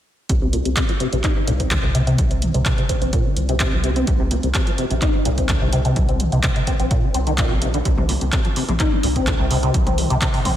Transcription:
0.29 C2 C3, kick, closed hi-hat
0.42 C3
0.53 A#2, closed hi-hat
0.65 C2 C3, closed hi-hat
0.76 C3, kick, clap, closed hi-hat
0.89 F3, closed hi-hat
1.00 C3, closed hi-hat
1.13 A#1 C3, closed hi-hat
1.24 D#4, kick, clap, closed hi-hat
1.36 C3
1.47 C2 A#2, closed hi-hat
1.60 C4, kick, closed hi-hat
1.71 C3, kick, clap, closed hi-hat
1.83 C2 C3
1.95 C3, closed hi-hat
2.07 C3, closed hi-hat
2.18 C2 G3, kick, closed hi-hat
2.31 C4, closed hi-hat
2.42 D#3, closed hi-hat
2.54 C2 C3, closed hi-hat
2.65 C3, kick, clap, closed hi-hat
2.78 C3, closed hi-hat
2.89 C4, kick, closed hi-hat
3.02 A#1 C4, closed hi-hat
3.13 A#2, kick, closed hi-hat
3.25 D3
3.36 C2 D#3, closed hi-hat
3.49 C3, closed hi-hat
3.60 C3, kick, clap, closed hi-hat
3.72 C2 G3
3.84 C3, closed hi-hat
3.96 C4, closed hi-hat
4.07 C2 C3, kick, closed hi-hat
4.20 C3
4.31 A#2, closed hi-hat
4.43 C2 C3, closed hi-hat
4.54 C3, kick, clap, closed hi-hat
4.67 F3, closed hi-hat
4.78 C3, closed hi-hat
4.91 A#1 C3, closed hi-hat
5.02 D#4, kick, clap, closed hi-hat
5.14 C3
5.25 C2 A#2, closed hi-hat
5.38 C4, kick, closed hi-hat
5.49 C3, kick, clap, closed hi-hat
5.61 C2 C3
5.73 C3, closed hi-hat
5.85 C3, closed hi-hat
5.96 C2 G3, kick, closed hi-hat
6.09 C4, closed hi-hat
6.20 D#3, closed hi-hat
6.32 C2 C3, closed hi-hat
6.43 C3, kick, clap, closed hi-hat
6.56 C3, closed hi-hat
6.67 C4, kick, closed hi-hat
6.80 A#1 C4, closed hi-hat
6.91 A#2, kick, closed hi-hat
7.03 D3
7.14 C2 C4, closed hi-hat
7.27 D#3, closed hi-hat
7.38 A#2, kick, clap, closed hi-hat
7.50 A#1 C3
7.62 C3, closed hi-hat
7.74 D3, closed hi-hat
7.85 C2 C3, kick, closed hi-hat
7.98 C3, mid tom
8.09 A#2, open hi-hat
8.21 C2 C3, closed hi-hat
8.32 C3, kick, clap, closed hi-hat
8.45 F3, closed hi-hat
8.56 C3, open hi-hat
8.69 A#1 C3, closed hi-hat, mid tom
8.80 D#4, kick, clap, closed hi-hat
8.92 C3
9.03 C2 A#2, open hi-hat
9.16 C4, kick, closed hi-hat
9.27 C3, kick, clap, closed hi-hat
9.39 C2 C3
9.51 C3, open hi-hat
9.63 C3, closed hi-hat
9.74 C2 G3, kick, closed hi-hat
9.87 C4, closed hi-hat, mid tom
9.98 D#3, open hi-hat
10.10 C2 C3, closed hi-hat
10.21 C3, kick, clap, closed hi-hat
10.34 C3, open hi-hat
10.45 C4, kick, open hi-hat, mid tom

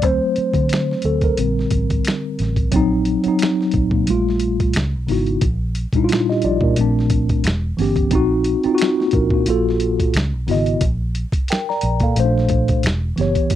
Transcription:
0.02 D2 F#3 A3 C4 C5, kick, closed hi-hat
0.36 muted fingered electric bass stroke, closed hi-hat
0.54 D3, kick, closed hi-hat
0.69 finger snap, closed hi-hat
0.74 snare
0.91 snare
1.02 D2 A4, closed hi-hat
1.21 A#4, kick, closed hi-hat
1.37 A#1 D3 G3 C4, closed hi-hat
1.59 snare
1.71 A1, kick, closed hi-hat
1.90 kick, closed hi-hat
2.05 finger snap, snare, closed hi-hat
2.39 A1, snare, closed hi-hat
2.56 kick, closed hi-hat
2.72 A#1 F#3 C4, kick, closed hi-hat
2.76 D#4
3.05 closed hi-hat
3.24 F#3 C4, muted fingered electric bass stroke, closed hi-hat
3.28 D#4
3.39 finger snap, closed hi-hat
3.43 snare
3.61 snare
3.71 A#1, kick, closed hi-hat
3.91 A#2, kick
4.06 A#1 A#2 G3 A3, closed hi-hat
4.10 F4
4.29 snare
4.40 closed hi-hat
4.60 kick, closed hi-hat
4.73 C#2, finger snap, snare, closed hi-hat
4.95 B1
5.07 G#1 C#3 B3 D#4 E4, open hi-hat
5.11 F#4, snare
5.27 closed hi-hat
5.41 A#1, kick, closed hi-hat
5.75 closed hi-hat
5.93 A#2 G3 D4, muted fingered electric bass stroke, kick, closed hi-hat
5.97 D#4 E4
6.04 F4
6.09 finger snap, closed hi-hat
6.13 snare
6.29 G4 D#5, snare
6.42 A#1 F4 D5, closed hi-hat
6.61 A#2 D4 A#4, kick
6.76 A#1 A#2 A3 C4, closed hi-hat
6.81 D4
6.99 snare
7.10 kick, closed hi-hat
7.29 kick, closed hi-hat
7.44 E1, finger snap, snare, closed hi-hat
7.77 G1 E3 B3 C#4, open hi-hat
7.82 G4, snare
7.96 kick, closed hi-hat
8.11 A#1 C4 D#4, kick, closed hi-hat
8.15 F#4
8.44 closed hi-hat
8.64 C4 D#4, muted fingered electric bass stroke, closed hi-hat
8.69 F4
8.75 F#4, closed hi-hat
8.82 finger snap, snare
9.00 A#3 F#4, snare
9.11 A#1 D4 A#4, kick, closed hi-hat
9.30 A#2 F#4, kick
9.35 A#3
9.46 A#1 A#2 A#3 F4, closed hi-hat
9.50 A4
9.69 snare
9.80 closed hi-hat
10.00 kick, closed hi-hat
10.14 C#2, finger snap, snare, closed hi-hat
10.33 B1
10.47 G#1 C#3 B3 E4 F#4, snare, open hi-hat
10.51 D#5
10.66 closed hi-hat
10.81 A#1, kick, closed hi-hat
11.15 closed hi-hat
11.32 muted fingered electric bass stroke, kick, closed hi-hat
11.48 A#4 G5, finger snap, closed hi-hat
11.53 snare
11.69 D5 A#5, snare
11.81 A#1, closed hi-hat
12.00 A#2 F5, kick, closed hi-hat
12.04 A4
12.16 A#1 A#2 A3 C#4, closed hi-hat
12.20 C5
12.25 D4
12.38 snare
12.49 kick, closed hi-hat
12.68 kick, closed hi-hat
12.83 E1, finger snap, snare, closed hi-hat
13.16 F#1 E3 B3 G4, closed hi-hat
13.21 C#5, snare
13.35 kick, closed hi-hat
13.50 G1 A3 A#3, kick, closed hi-hat

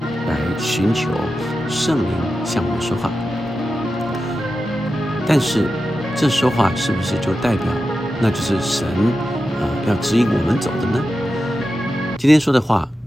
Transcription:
0.04 D#3 A#3 D#4 F#4 A#4
0.32 D#3 A#3 D#4 F#4
0.59 D#3 A#3 D#4 F#4
0.84 D#3 A#3 D#4 F#4
1.13 D#3 A#3 D#4 F#4 G#4
1.40 D#3 A#3 D#4 F#4 A#4
1.65 D#3 A#3 D#4 F#4
1.93 A#2 F3 A#3 C#4 F4
2.20 A#2 F3 A#3 C#4 D#4 F4
2.46 A#2 F3 A#3 C#4 F4
2.50 F4
2.75 A#2 F3 A#3 C#4 F4
3.02 A#2 F3 A#3 C#4 F4
3.29 A#2 F3 A#3 C#4 F4
3.56 A#2 F3 A#3 C#4 D#4 F4
3.83 A#2 F3 A#3 C#4 F4
4.10 G#2 D#3 G#3 C4 D#4
4.37 G#2 D#3 G#3 C4 D#4 C5
4.64 G#2 D#3 G#3 C4 D#4
4.91 G#2 D#3 G#3 C4 D#4 G#4
5.18 D#3 F#3 A#3 D#4 F#4
5.45 D#3 F#3 A#3 D#4 A#4
5.71 D#3 F#3 A#3 D#4
5.99 D#3 F#3 A#3 D#4
6.04 C#5
6.25 F#2 C#3 F#3 A#3 C#4
6.52 F#2 C#3 F#3 A#3 C#4
6.56 C#5
6.79 F#2 C#3 F#3 A#3 C#4
7.05 F#2 C#3 F#3 A#3 C#4 A#4
7.31 F2 C3 F3 G#3 C4 G#4
7.59 F2 C3 F3 G#3 C4
7.86 F2 C3 F3 G#3 C4 A#4
8.13 F2 C3 F3 G#3 C4
8.28 G#4
8.40 C#3 F3 G#3 C#4
8.67 C#3 F3 G#3 C#4
8.93 C#3 F3 G#3 C#4 F4
9.20 C#3 F3 G#3 C#4
9.35 D#4
9.47 C#3 F3 G#3 C#4
9.51 F4
9.73 C#3 F3 G#3 C#4
10.00 C#3 F3 G#3 C#4 G#4
10.27 C#3 F3 G#3 C#4
10.44 G#4
10.53 F#2 C#3 F#3 A#3 C#4 F#4
10.80 F#2 C#3 F#3 A#3 C#4
10.97 G#4
11.06 F#2 C#3 F#3 A#3 C#4 A#4
11.33 F#2 C#3 F#3 A#3 C#4
11.59 F#2 C#3 F#3 A#3 C#4 C#5
11.86 F#2 C#3 F#3 A#3 C#4
12.13 F#2

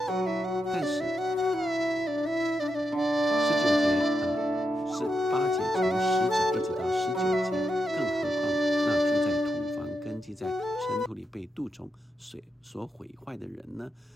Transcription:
Already playing: B4
0.08 F#3 F#4 F#5
0.26 E4 E5
0.44 F#4 F#5
0.64 F#4 F#5
0.82 D4 D5
1.00 E4 E5
1.18 F#4 F#5
1.37 F#5
1.54 E4 E5
2.07 D4 D5
2.25 E4 E5
2.60 D4 D5
2.68 E5
2.73 D4 D5
2.92 D3 D4
2.96 D5
3.30 A3
3.66 D4
4.00 E4
4.37 A4
4.89 F#5 E6
4.96 B5 D6
5.00 A4
5.04 F#4 F#5 A5
5.59 A4 A5
5.74 F#3 F#4 F#5
5.83 E5
5.91 F#4 F#5
6.29 A4 A5
6.53 A4 B4
6.59 D4
6.63 E4 F#4
6.69 A4 B4
6.74 D5 E5
6.80 F#5
6.84 F#4
7.15 F#3 F#5
7.19 F#4
7.33 E5
7.51 D4 D5
7.69 F#4 F#5
7.87 E4 E5
8.23 D4 D5
10.41 F#4 F#5
10.60 A4 A5
10.75 B4
10.81 B5
11.00 B5

